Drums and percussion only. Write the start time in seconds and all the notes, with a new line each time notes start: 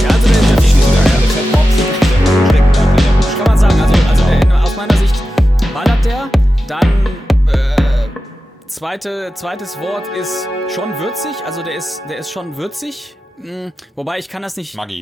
0.00 closed hi-hat
0.10 kick, snare, open hi-hat, ride
0.24 snare, closed hi-hat
0.34 open hi-hat, ride
0.42 snare
0.48 closed hi-hat
0.58 kick
0.82 open hi-hat
1.06 kick, snare
1.30 cross-stick, open hi-hat
1.54 kick
1.78 snare, open hi-hat
2.02 kick, snare
2.26 open hi-hat
2.50 kick
2.74 open hi-hat
2.98 kick, snare
3.22 open hi-hat
3.46 kick
3.70 kick, open hi-hat
3.94 kick, cross-stick, snare, open hi-hat
4.18 open hi-hat
4.32 cross-stick
4.42 kick
4.66 open hi-hat
4.90 kick, snare
5.14 open hi-hat
5.38 kick
5.62 snare, open hi-hat
5.86 kick, snare
6.10 open hi-hat
6.34 kick
6.58 open hi-hat
6.82 kick, snare
7.06 cross-stick, open hi-hat
7.30 kick
7.54 kick, open hi-hat
7.78 kick, cross-stick, snare
8.02 open hi-hat
8.16 cross-stick